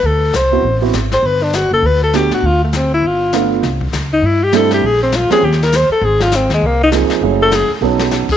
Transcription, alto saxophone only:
0.06 A4
0.36 C5
1.13 C5
1.27 B4
1.43 D4
1.55 F#4
1.73 A4
1.86 B4
2.03 A4
2.16 G4
2.34 F#4
2.46 F4
2.64 A3
2.76 C4
2.94 E4
3.07 F4
4.13 D#4
4.26 E4
4.43 G4
4.56 A4
4.74 G4
4.86 G#4
5.03 C4
5.16 F4
5.32 G#4
5.44 G4
5.63 A#4
5.76 C5
5.92 A4
6.05 G#4
6.23 F4
6.36 C4
6.54 G#3
6.66 A#3
6.83 D#4
7.42 A4
7.55 G#4
8.32 G#4

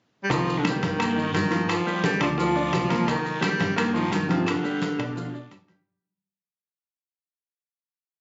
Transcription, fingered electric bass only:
0.30 C2
0.82 G2
1.34 G2
2.21 D2
2.73 C2
3.60 G2
4.12 G2
4.99 B2
5.52 G2

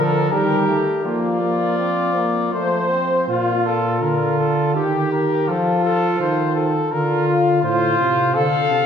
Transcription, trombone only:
Already playing: F3
0.31 G3
0.68 A3
1.05 A#3
1.42 A#3
1.79 C4
2.16 A#3
2.53 A3
2.91 C4

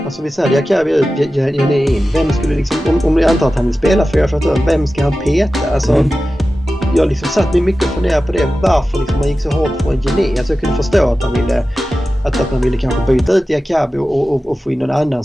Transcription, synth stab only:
0.45 F3 A3 C4 F4
1.02 F3 A3 C4 D4
1.58 F3 A3 C4 F4
2.15 D4 G4
2.29 G3 A#3 D4 F4
2.71 D4 G4
2.86 G3 A#3 D4 G4
3.28 G3 A#3 D4 G4
3.84 G3 A#3 D4 G4
4.41 D#4 G4
4.55 C4 D4 D#4 G4
4.98 D#4 G4
5.12 C4 D4 D#4 G4
5.54 C4 D4 D#4 G4
6.11 C4 D4 D#4 A4
6.67 E4 G4
6.82 G3 C4 E4 G4
7.24 E4 G4
7.38 G3 C4 E4 G4
7.81 G3 C4 E4 A#4
8.37 G3 C4 E4 A#4
8.94 F4 A4
9.08 A3 C4 F4 A4
9.50 F4 G4
9.65 A3 C4 F4 A4
10.07 A3 C4 F4 A4
10.64 A3 C4 F4 A4
11.20 G4 A#4
11.34 A#3 D4 G4 A#4
11.77 G4 A#4
11.91 A#3 D4 G4 A4
12.33 A#3 D4 G4 A#4
12.90 A#3 D4 G4 A#4

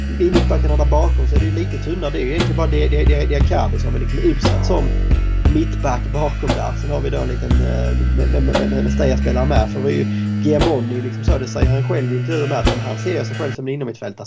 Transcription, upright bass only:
Already playing: C#2
0.32 B1
1.36 G1
2.38 B1
3.40 E1
4.43 F#1
5.45 G#1
6.47 A1
7.51 B1
8.54 C#2
9.56 G#2
10.59 A2
11.62 B2
12.64 A2

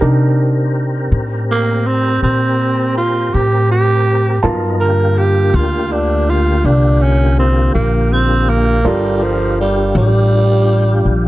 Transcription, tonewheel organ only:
0.01 C4 G4 A#4
4.43 F#3 B3 D#4 A#4
4.81 D3 A#3 F4 G4
8.84 D4 F4 G4

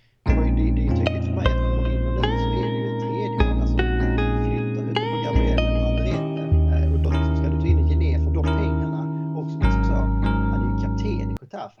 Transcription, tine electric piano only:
0.26 A#2 G#3 C4 C#4 D#4
0.87 A#2 G#3 C4 C#4 F4
2.20 A#2 G#3 C4 C#4 D#4
3.38 A#2 G#3 C4 C#4 D#4
3.99 A#2 G#3 C4 C#4 D#4
5.32 A#2 G#3 C4 C#4 D#4
6.10 D#3 C#4 E4 G4
7.11 D#3 C#4 E4 A#4
8.44 D#3 C#4 E4 A#4
9.61 G#2 F#3 C#4 A#4
10.22 G#2 F#3 C#4 A#4

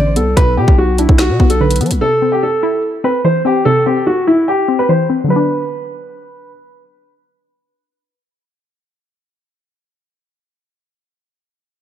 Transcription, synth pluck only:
Already playing: D3 B3 D4
0.16 B3
0.37 B2
0.58 B3
0.99 D4
1.40 B3
1.61 D3
1.81 B3
2.01 C3
2.22 C4
2.63 E4
3.04 C4
3.25 E3
3.45 C4
3.66 C3
3.87 C4
4.27 E4
4.68 C4
4.89 E3
5.10 C4
5.24 D3
5.28 F#3 B3
5.36 D4

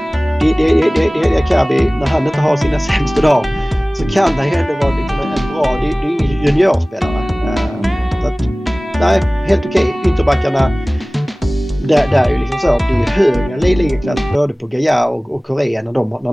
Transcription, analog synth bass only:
0.13 D2
0.68 D2
0.96 D2
1.24 D2
1.37 D2
1.51 D2
1.79 D2
2.06 D2
2.34 D3
2.61 E1
2.89 E1
3.16 E1
3.44 E1
3.57 E1
3.71 E1
3.99 E1
4.26 E1
4.54 E2
4.81 E1
5.09 E1
5.36 E1
5.64 E1
5.78 E1
5.91 E1
6.19 E1
6.46 E1
6.74 E2
7.02 B1
7.29 B1
7.57 B1
7.84 B1
7.98 B1
8.11 B1
8.39 B1
8.67 B1
8.94 D2
9.49 D2
9.77 D2
10.04 D2
10.18 D2
10.32 D2
10.59 D2
10.87 D2
11.14 D3
11.42 G1
11.69 G1
11.97 G1
12.11 G2
12.24 G1
12.66 G1
12.93 G2
13.07 G1
13.34 G1
13.62 G1
13.89 G1
14.17 G1
14.31 G2

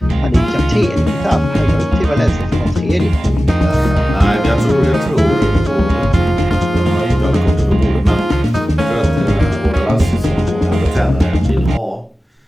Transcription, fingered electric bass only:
Already playing: C2
0.34 A#1
0.58 C#2
0.72 A#2
0.83 muted fingered electric bass stroke
0.97 D#2
1.21 muted fingered electric bass stroke
1.32 D#2
1.56 G#1
2.03 muted fingered electric bass stroke
2.17 A#2
2.28 F1
2.52 F1
2.65 F1
2.89 F2
3.24 C2
3.48 F2
3.73 C2
4.21 A#1
4.45 C#2
4.58 A#2
4.69 muted fingered electric bass stroke
4.82 D#2
5.06 muted fingered electric bass stroke
5.17 D#2
5.41 G#1
5.90 muted fingered electric bass stroke
6.02 G1
6.14 F1
6.38 F1
6.51 F1
6.74 F2
7.10 C2
7.34 F2
7.58 C2
8.07 A#1
8.31 C#2
8.44 A#2
8.55 muted fingered electric bass stroke
8.69 D#2
8.93 muted fingered electric bass stroke
9.03 D#2
9.27 G#1
9.76 muted fingered electric bass stroke
9.89 A#2
10.00 F1
10.24 F1
10.37 F1
10.62 F2
10.96 C2
11.21 F2
11.44 C2

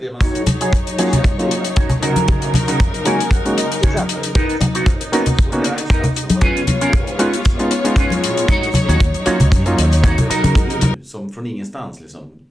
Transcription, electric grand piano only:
0.98 F#3 A#3 C#4 D#4 F4
1.38 F#3 A#3 C#4 D#4 F4
3.05 G#3 A#3 C#4 D#4 F#4
3.45 G#3 A#3 C#4 D#4 F#4
5.12 A#3 B3 C#4 D#4 F#4
5.52 A#3 B3 C#4 D#4 F#4
7.19 G#3 B3 C#4 D#4 F4
7.59 G#3 B3 C#4 D#4 F4
7.84 G#3 B3 C#4 D#4 F4
9.26 F#3 A#3 C#4 D#4 F4
9.66 F#3 A#3 C#4 D#4 F4

